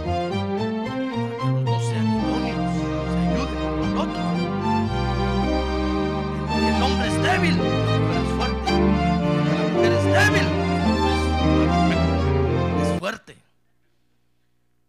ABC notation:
X:1
M:4/4
L:1/8
Q:1/4=111
K:Cdor
V:1 name="Violin section"
f g a c' b c' b a | g f e f e e g f | g a g4- g z | a g e f e e f g |
g f d e d d e f | a g e f =e ^c =c d |]
V:2 name="Violin section"
F G A c B c B A | [Gc]2 [Gc]2 [Gc]4 | [G=B]2 [GB]2 [Gc]4 | [GB]2 [GB]2 [GA]4 |
[FA]2 [FA]2 [FB]4 | [Gc]2 [Gc]2 [GB]2 [FA]2 |]
V:3 name="French horn section"
F, G, A, C B, C B, A, | [CE] z3 [CE] z3 | [=B,F] z3 [CE] z3 | [B,E] z3 [CG] z3 |
[A,F] z3 [B,F] z3 | [CE]2 [CE]2 [B,G]2 [A,F]2 |]
V:4 name="Viola section"
F, G, A, C B, C B, A, | [E,E]2 [E,E]2 [E,E]4 | [G,F]2 [G,F]2 [G,E]4 | [G,E]2 [G,E]2 [A,C]4 |
[A,D]2 [A,D]2 [G,D]4 | [G,C]2 [G,C]2 [G,^C]2 [E,=C]2 |]
V:5 name="Cello section" clef=bass
F, G, A, C B, C B, A, | G, F, E, F, E, E, G, F, | G, A, G,4- G, z | A, G, E, F, E, E, F, G, |
G, F, D, E, D, D, E, F, | A, G, E, F, =E, ^C, =C, D, |]
V:6 name="Double bass section" clef=bass
F,, G,, A,, C, B,, C, B,, A,, | C,,6 A,,,2 | G,,,2 =B,,,2 C,,2 D,,2 | E,,2 G,,,2 A,,,2 C,,2 |
D,,2 F,,2 G,,2 F,,2 | E,,4 =E,,2 F,,2 |]